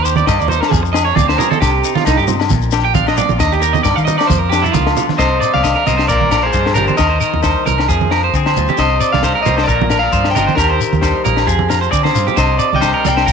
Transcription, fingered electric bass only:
0.00 0.22 D#2 loud
0.28 0.38 G2 medium
0.41 0.60 D#2 medium
0.73 1.12 F2 loud
1.18 1.37 D2 medium
1.62 1.81 C2 medium
2.07 2.17 C2 medium
2.19 2.47 G2 medium
2.51 3.20 A#1 medium
3.30 3.39 A#1 medium
3.40 3.79 D#2 loud
3.85 3.96 G2 loud
3.97 4.17 D#3 medium
4.30 4.69 F2 loud
4.75 4.94 C#2 loud
5.19 5.39 C2 medium
5.55 5.74 C2 medium
5.87 6.06 C2 medium
6.10 6.49 A#1 medium
6.54 6.74 G2 medium
6.78 6.88 G1 medium
7.00 7.19 D#2 medium
7.34 7.54 D#2 medium
7.68 7.87 C2 medium
7.90 8.28 F2 medium
8.34 8.54 D3 medium
8.57 8.67 D2 medium
8.79 8.99 C2 medium
9.14 9.33 C2 medium
9.48 9.67 C2 medium
9.68 10.07 A#1 medium
10.14 10.33 G2 medium
10.36 10.47 G1 medium
10.58 10.78 D#2 medium
10.93 11.12 D#2 medium
11.26 11.46 A#1 medium
11.48 11.87 F2 medium
11.94 12.13 D3 medium
12.16 12.26 G2 medium
12.38 12.57 C2 medium
12.73 12.92 C2 medium
13.06 13.25 C2 medium
13.28 13.32 A#1 medium

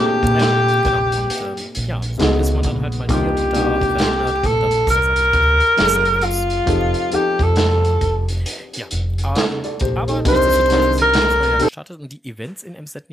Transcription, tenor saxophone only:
0.00 1.71 G4 medium
3.13 4.47 G4 medium
4.45 4.89 A4 medium
4.90 6.25 A#4 medium
6.24 7.16 F4 medium
7.14 7.44 G4 medium
7.43 8.31 A4 medium
10.28 10.95 C5 loud
11.02 11.65 A#4 loud
11.63 11.69 A4 loud

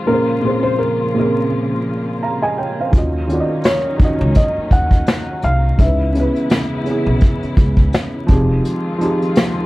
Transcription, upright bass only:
2.93 3.39 D#2 medium
4.21 4.33 C#2 medium
4.57 muted upright bass stroke soft
4.71 5.01 D#2 medium
5.43 5.73 C2 medium
5.79 6.25 C#2 medium
7.06 7.19 B1 medium
7.43 muted upright bass stroke soft
7.57 7.87 C#2 medium
8.29 8.58 F1 medium

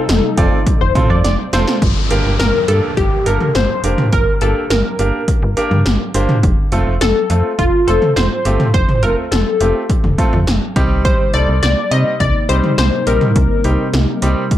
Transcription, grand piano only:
0.38 0.58 C4 medium
0.38 0.58 F4 medium
0.38 0.58 A4 medium
0.38 0.58 D5 loud
0.95 1.16 C4 medium
0.95 1.16 F4 medium
0.95 1.16 A4 medium
0.95 1.16 C5 medium
1.53 1.74 C4 medium
1.53 1.74 F4 medium
1.53 1.74 A4 medium
1.53 1.74 C5 loud
2.11 2.32 A#3 medium
2.11 2.31 D4 medium
2.11 2.32 G4 medium
2.11 2.31 A#4 loud
2.68 2.89 A#3 medium
2.68 2.89 D4 medium
2.68 2.89 G4 medium
2.68 2.89 A#4 medium
3.26 3.47 A#3 medium
3.26 3.47 D4 medium
3.26 3.47 G4 medium
3.26 3.47 A4 medium
3.84 4.05 A#3 medium
3.84 4.05 D4 medium
3.84 4.05 G4 medium
3.84 4.05 A#4 medium
4.42 4.62 A#3 medium
4.42 4.62 D4 medium
4.42 4.62 G4 medium
4.42 4.62 A#4 medium
4.99 5.20 A#3 medium
4.99 5.20 D4 medium
4.99 5.20 G4 medium
4.99 5.20 A#4 medium
5.57 5.78 A#3 medium
5.57 5.78 D4 medium
5.57 5.78 G4 medium
5.57 5.78 A#4 medium
6.14 6.35 A#3 medium
6.14 6.35 D4 medium
6.14 6.35 G4 medium
6.14 6.35 C5 loud
6.72 6.93 A3 medium
6.72 6.93 C4 medium
6.72 6.93 F4 medium
6.72 6.93 A4 loud
7.30 7.51 A3 medium
7.30 7.51 C4 medium
7.30 7.51 F4 medium
7.30 7.51 A4 medium
7.88 8.08 A3 medium
7.88 8.08 C4 medium
7.88 8.08 F4 medium
7.88 8.08 C5 medium
8.45 8.66 A3 medium
8.45 8.66 C4 medium
8.45 8.66 F4 medium
8.45 8.66 G4 medium
9.03 9.24 A3 medium
9.03 9.24 C4 medium
9.03 9.24 F4 medium
9.03 9.24 A4 medium
9.61 9.81 A3 medium
9.61 9.81 C4 medium
9.61 9.81 F4 medium
9.61 9.81 G4 medium
10.18 10.39 A3 medium
10.18 10.39 C4 medium
10.18 10.39 F4 medium
10.18 10.39 A4 loud
10.76 11.22 G3 medium
10.76 11.22 C4 medium
10.76 11.22 D#4 medium
10.76 11.22 G4 loud
11.34 11.55 G3 medium
11.34 11.55 C4 medium
11.34 11.55 D#4 medium
11.34 11.55 A4 medium
11.91 12.12 G3 medium
11.91 12.12 C4 medium
11.91 12.12 D#4 medium
11.91 12.12 G4 medium
12.49 12.70 G3 medium
12.49 12.70 C4 medium
12.49 12.70 D#4 medium
12.49 12.70 G4 medium
13.07 13.28 G3 medium
13.07 13.28 C4 medium
13.07 13.28 D#4 medium
13.07 13.28 G4 medium
13.65 13.85 G3 medium
13.65 13.85 C4 medium
13.65 13.85 D#4 medium
13.65 13.85 G4 medium
14.22 14.43 G3 medium
14.22 14.43 C4 medium
14.22 14.43 D#4 medium
14.22 14.43 G4 loud

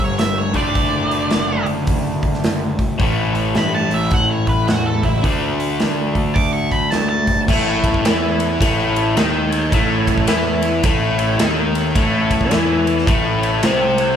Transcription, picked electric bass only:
0.00 0.17 G1 medium
0.20 0.53 G1 medium
0.55 0.75 F#1 medium
0.76 1.29 F#1 medium
1.32 1.65 F#1 loud
1.67 1.87 F#1 medium
1.88 2.41 F#1 medium
2.44 2.77 F#1 medium
2.79 2.99 F#1 medium
3.00 3.33 A1 medium
3.35 3.55 A1 medium
3.55 3.89 G2 loud
3.91 4.11 A1 medium
4.12 4.65 A1 medium
4.68 5.01 E2 medium
5.04 5.23 C#2 medium
5.25 5.77 D2 medium
5.81 6.14 D2 medium
6.16 6.35 D2 medium
6.36 6.89 D2 medium
6.94 7.26 D2 medium
7.27 7.47 G1 medium
7.48 8.00 A1 medium
8.05 8.56 E2 loud
8.61 9.13 A1 medium
9.17 9.68 D#2 medium
9.73 10.25 A1 medium
10.28 10.80 E2 medium
10.84 11.36 A1 loud
11.39 11.91 D#2 medium
11.96 12.48 A1 medium
12.52 13.04 E2 loud
13.08 13.60 A1 medium
13.63 14.15 C2 loud

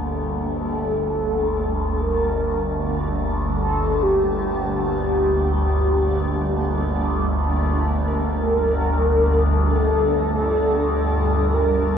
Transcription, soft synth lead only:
0.03 2.03 A4 medium
2.01 3.02 A#4 loud
3.55 4.04 A4 loud
4.02 5.03 G4 loud
5.04 7.50 G4 medium
8.04 9.55 A#4 loud
9.53 11.55 A4 loud
11.54 11.97 A#4 medium

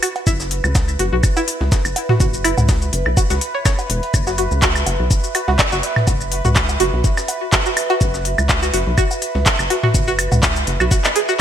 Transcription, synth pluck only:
0.03 0.08 F#4 medium
0.27 0.33 E4 loud
0.99 1.05 F#4 medium
1.13 1.17 F#4 medium
1.37 1.42 E4 loud
2.09 2.14 F#4 medium
2.20 2.26 F#4 medium
2.44 2.50 E4 loud
3.17 3.23 F#4 medium
3.30 3.35 F#4 medium
3.54 3.59 C#5 medium
3.66 3.71 C#5 medium
4.27 4.32 F#4 medium
4.38 4.44 F#4 medium
4.62 4.68 F#4 loud
5.35 5.41 F#4 medium
5.48 5.53 F#4 medium
5.72 5.77 F#4 loud
6.45 6.50 F#4 medium
6.56 6.62 F#4 medium
6.80 6.86 F#4 loud
7.53 7.58 F#4 medium
7.66 7.71 F#4 medium
7.90 7.95 F#4 loud
8.62 8.67 F#4 medium
8.74 8.79 F#4 medium
8.98 9.03 F#4 loud
9.70 9.76 F#4 medium
9.83 9.88 F#4 medium
10.08 10.12 F#4 loud
10.80 10.85 F#4 medium
10.91 10.97 F#4 medium
11.15 11.19 G#4 medium
11.29 11.33 F#4 loud

